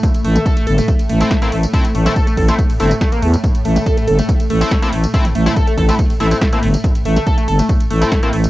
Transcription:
<<
  \new Staff \with { instrumentName = "Analog polysynth" } { \time 4/4 \key a \minor \tempo 4 = 141 r2 r8. <a c' e'>16 r16 <a c' e'>16 r8 | <a c' e'>16 r8 <a c' e'>16 r8. <a c' e'>16 r8 <a c' e'>16 r4 r16 | r2 r8. <a c' e'>16 r16 <a c' e'>16 r8 | <a c' e'>16 r8 <a c' e'>16 r8. <a c' e'>16 r8 <a c' e'>16 <a c' e'>16 r16 <a c' e'>16 r8 |
r2 r8. <a c' e'>16 r16 <a c' e'>16 r8 | }
  \new Staff \with { instrumentName = "Analog synth lead" } { \time 4/4 \key a \minor r8 a16 a16 a'16 a16 a'16 a16 r8 a16 r16 a16 bes16 a16 r16 | r8 a16 a16 a'16 a16 a'16 a16 r8 a16 r16 a16 bes16 a16 r16 | r8 a16 a16 a'16 a16 a'16 a16 r8 a16 r16 a16 bes16 a16 r16 | r8 a16 a16 a'16 a16 a'16 a16 r8 a16 r16 a16 bes16 a16 r16 |
r8 a16 a16 a'16 a16 a'16 a16 r8 a16 r16 a16 bes16 a16 r16 | }
  \new Staff \with { instrumentName = "Synth drone" } { \clef bass \time 4/4 \key a \minor <a, a>1~ | <a, a>1~ | <a, a>1~ | <a, a>1 |
<a, a>1 | }
  \new Staff \with { instrumentName = "FM bass" } { \clef bass \time 4/4 \key a \minor r8 a,,8 r8 g,,8 r8 a,,8 r8 a,,8 | r8 a,,8 r8 a,,8 r8 g,,8 r8 e,8 | r8 a,,8 r8 g,,8 r8 a,,8 r8 a,,8 | r8 a,,8 r8 a,,8 r8 a,,8 r8 g,,8 |
r8 a,,8 r8 g,,8 r8 a,,8 r8 a,,8 | }
  \new DrumStaff \with { instrumentName = "Drums" } \drummode { \time 4/4 <hh bd cymr tamb>16 <hh cymr tamb>16 <hho cymr>16 <hh cymr tamb toml>16 <hh bd cymr tamb>16 <hh cymr tamb>16 <hho cymr>16 <hh cymr tamb>16 <hh bd cymr tamb>16 <hh cymr tamb>16 <hho cymr>16 <hh cymr tamb>16 <hh bd cymr sn tamb>16 <hh cymr tamb>16 <hho cymr>16 <hh cymr tamb>16 | <hh bd cymr tamb>16 <hh cymr tamb>16 <hho cymr>16 <hh cymr tamb toml>16 <hh bd cymr tamb>16 <hh cymr tamb>16 <hho bd cymr>16 <hh cymr tamb>16 <hh bd cymr tamb>16 <hho cymr tamb>16 <hho cymr>16 <hh cymr tamb>16 <hh bd cymr sn tamb>16 <hh cymr tamb>16 <hho cymr>16 <hh cymr tamb>16 | <hh bd cymr tamb>16 <hh cymr tamb>16 <hho cymr>16 <hh cymr tamb toml>16 <hh bd cymr tamb>16 <hh cymr tamb>16 <hho cymr>16 <hh cymr tamb>16 <hh bd cymr tamb>16 <hh cymr tamb>16 <hho cymr>16 <hh cymr tamb>16 <hh bd cymr sn tamb>16 <hh cymr tamb>16 <hho cymr>16 <hh cymr tamb>16 | <hh bd cymr tamb>16 <hh cymr tamb toml>16 <hho cymr>16 <hh cymr tamb toml>16 <hh bd cymr tamb>16 <hh cymr tamb>16 <hho bd cymr toml>16 <hh cymr tamb>16 <hh bd cymr tamb>16 <hho cymr tamb>16 <hho cymr>16 <hh cymr tamb>16 <hh bd cymr sn tamb>16 <hh cymr tamb>16 <hho cymr>16 <hh cymr tamb>16 |
<hh bd cymr tamb>16 <hh cymr tamb>16 <hho cymr>16 <hh cymr tamb toml>16 <hh bd cymr tamb>16 <hh cymr tamb>16 <hho cymr>16 <hh cymr tamb>16 <hh bd cymr tamb>16 <hh cymr tamb>16 <hho cymr>16 <hh cymr tamb>16 <hh bd cymr sn tamb>16 <hh cymr tamb>16 <hho cymr>16 <hh cymr tamb>16 | }
>>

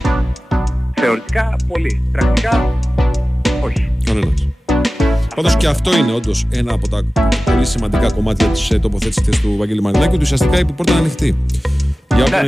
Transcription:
<<
  \new Staff \with { instrumentName = "Synth stab" } { \time 4/4 \key b \minor \tempo 4 = 97 <fis b d'>16 r8 <fis b d'>16 r8 <fis b d'>16 r4. r16 <fis b d'>16 r16 | <fis b d'>16 r8 <fis b d'>16 r8 <fis b d'>16 r4. r16 <fis b d'>16 r16 | <a cis' e'>16 r8 <a cis' e'>16 r8 <a cis' e'>16 r4. r16 <a cis' e'>16 r16 | <g b e'>16 r8 <g b e'>16 r8 <g b e'>16 r2 r16 |
<fis b d'>16 r8 <fis b d'>16 r8 <fis b d'>16 r4. r16 <fis b d'>16 r16 | }
  \new Staff \with { instrumentName = "Sub bass" } { \clef bass \time 4/4 \key b \minor b,,8 r16 b,,8. r8 b,,8. b,,8. a,,8 | b,,4. b,,8 b,,8. cis,8 r16 b,,16 r16 | a,,8 r16 a,,8. r8 a,,8. a,,8. g,,8 | e,,4. e,,8 e,,8. fis,,16 r4 |
b,,8. cis,8 r16 b,,16 r16 b,,8. cis,8 r16 b,,16 r16 | }
  \new DrumStaff \with { instrumentName = "Drums" } \drummode { \time 4/4 <hh bd>8 hh16 bd16 hh8 <hh ss sn>8 hh8 hh16 ss16 hh8 <hh bd>16 <ss sn>16 | <hh bd>8 hh16 bd16 hh8 <hh bd ss sn>8 <hh bd>8 <hh sn>16 <bd ss>16 hh8 hh16 <ss sn>16 | <hh bd>8 hh16 bd16 hh8 <hh ss sn>8 hh8 hh16 ss16 hh8 <hh bd>16 <ss sn>16 | <hh bd>8 hh16 bd16 hh8 <hh bd ss sn>8 <hh bd>8 <hh sn>16 <bd ss>16 <bd sn>4 |
<hh bd>8 hh16 bd16 hh8 <hh ss sn>8 hh8 hh16 ss16 hh8 <hh bd>16 <ss sn>16 | }
>>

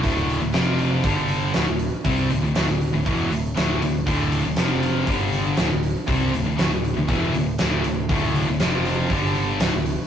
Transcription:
<<
  \new Staff \with { instrumentName = "Distorted electric guitar" } { \clef bass \time 4/4 \key d \minor \tempo 4 = 119 <d, a, d>8. <d, a,>16 <f, c f>4 <g, d g>4 <d, a,>16 <d, a,>8 r16 | <c g c'>8 <d, a,>16 <d, a,>16 <d, a,>16 <d, a,>8 <d, a,>16 <e, b, e>8 <d, a,>8 <d, a, d>8 <d, a,>8 | <d, a, d>8. <d, a,>16 <f, c f>4 <g, d g>4 <d, a,>16 <d, a,>8 r16 | <c g c'>8 <d, a,>16 <d, a,>16 <d, a,>16 <d, a,>8 <d, a,>16 <e, b, e>8 <d, a,>8 <d, a, d>8 <d, a,>8 |
<d, a, d>8. <d, a,>16 <f, c f>4 <g, d g>4 <d, a,>16 <d, a,>8 r16 | }
  \new Staff \with { instrumentName = "Distorted electric guitar" } { \clef bass \time 4/4 \key d \minor <d, a, d>8. <d, a,>16 <f, c f>4 <g, d g>4 <d, a,>16 <d, a,>8 r16 | <c g c'>8 <d, a,>16 <d, a,>16 <d, a,>16 <d, a,>8 <d, a,>16 <e, b, e>8 <d, a,>8 <d, a, d>8 <d, a,>8 | <d, a, d>8. <d, a,>16 <f, c f>4 <g, d g>4 <d, a,>16 <d, a,>8 r16 | <c g c'>8 <d, a,>16 <d, a,>16 <d, a,>16 <d, a,>8 <d, a,>16 <e, b, e>8 <d, a,>8 <d, a, d>8 <d, a,>8 |
<d, a, d>8. <d, a,>16 <f, c f>4 <g, d g>4 <d, a,>16 <d, a,>8 r16 | }
  \new Staff \with { instrumentName = "Overdriven electric guitar" } { \clef bass \time 4/4 \key d \minor <d, a, d>8. <d, a,>16 <f, c f>4 <g, d g>4 <d, a,>16 <d, a,>8 r16 | <c g c'>8 <d, a,>16 <d, a,>16 <d, a,>16 <d, a,>8 <d, a,>16 <e, b, e>8 <d, a,>8 <d, a, d>8 <d, a,>8 | <d, a, d>8. <d, a,>16 <f, c f>4 <g, d g>4 <d, a,>16 <d, a,>8 r16 | <c g c'>8 <d, a,>16 <d, a,>16 <d, a,>16 <d, a,>8 <d, a,>16 <e, b, e>8 <d, a,>8 <d, a, d>8 <d, a,>8 |
<d, a, d>8. <d, a,>16 <f, c f>4 <g, d g>4 <d, a,>16 <d, a,>8 r16 | }
  \new Staff \with { instrumentName = "Picked electric bass" } { \clef bass \time 4/4 \key d \minor d,,8. d,,16 f,,4 g,,4 d,,16 d,,8 r16 | c,8 d,,16 d,,16 d,,16 d,,8 d,,16 e,,8 d,,8 d,,8 d,,8 | d,,8. d,,16 f,,4 g,,4 d,,16 d,,8 r16 | c,8 d,,16 d,,16 d,,16 d,,8 d,,16 e,,8 d,,8 d,,8 d,,8 |
d,,8. d,,16 f,,4 g,,4 d,,16 d,,8 r16 | }
  \new DrumStaff \with { instrumentName = "Drums" } \drummode { \time 4/4 <hho bd>8 hho8 <hho sn>8 hho8 <hho bd>8 hho8 <hho sn>8 hho8 | <hho bd>8 hho8 <hho sn>8 hho8 <hho bd>8 hho8 <hho sn>8 hho8 | <hho bd>8 hho8 <hho sn>8 hho8 <hho bd>8 hho8 <hho sn>8 hho8 | <hho bd>8 hho8 <hho sn>8 hho8 <hho bd>8 hho8 <hho sn>8 hho8 |
<hho bd>8 hho8 <hho sn>8 hho8 <hho bd>8 hho8 <hho sn>8 hho8 | }
>>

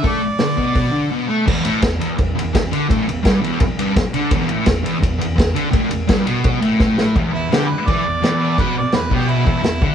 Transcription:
<<
  \new Staff \with { instrumentName = "Harmonica" } { \time 4/4 \key d \lydian \tempo 4 = 169 d''2. r4 | r1 | r1 | r1 |
r1 | r8 e'8 g'8 b'8 d''2 | b'8 d''8 b'8 g'8 e'2 | }
  \new Staff \with { instrumentName = "Distorted electric guitar" } { \clef bass \time 4/4 \key d \lydian a8 r8 d8 b,4 d8 b,8 a8 | e,8 a,8 e,8 e,8 e,8 e,8 e,8 d8 | a,8 e,8 g,8 e,8 r8 g,8 r8 d8 | e,8 a,8 e,8 e,8 e,8 e,8 e,8 d8 |
a,8 e,8 g,8 b,4 a,4. | e,8 e,8 d8 r8 e8 e,8 e,4 | b,8 r8 e,8 b,4 e,8 e,8 d8 | }
  \new DrumStaff \with { instrumentName = "Drums" } \drummode { \time 4/4 <hho bd>4 <hho sn>8 bd8 <hho bd>4 r4 | <cymc bd>8 cymr8 <bd cymr sn>8 cymr8 <bd cymr>8 cymr8 <bd cymr sn>8 cymr8 | <bd cymr>8 cymr8 <bd cymr sn>8 cymr8 <bd cymr>8 cymr8 <bd cymr sn>8 cymr8 | <bd cymr>8 cymr8 <bd cymr sn>8 cymr8 <bd cymr>8 cymr8 <bd cymr sn>8 cymr8 |
<bd cymr>8 cymr8 <bd cymr sn>8 cymr8 <bd cymr>8 cymr8 <bd sn>8 sn8 | <cymc bd>4 <cymc sn>4 <cymc bd>4 <cymc sn>4 | <cymc bd>4 <cymc sn>8 bd8 cymc8 bd8 <cymc sn>8 bd8 | }
>>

